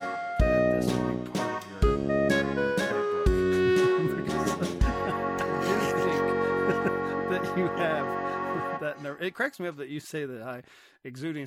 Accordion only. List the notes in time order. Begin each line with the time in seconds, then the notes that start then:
Already playing: A#3 C#4 F#4
0.87 B3 D#4 F#4
1.35 B3 D#4 F#4
2.30 G#3 C#4 F4
2.78 G#3 C#4 F4
3.76 A#3 C#4 F#4
4.27 A#3 C#4 F#4
4.81 A#3 C#4 F#4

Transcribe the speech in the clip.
that this would be part of your your your playbook because I do think that you have that. It cracks me up that you say that I exuding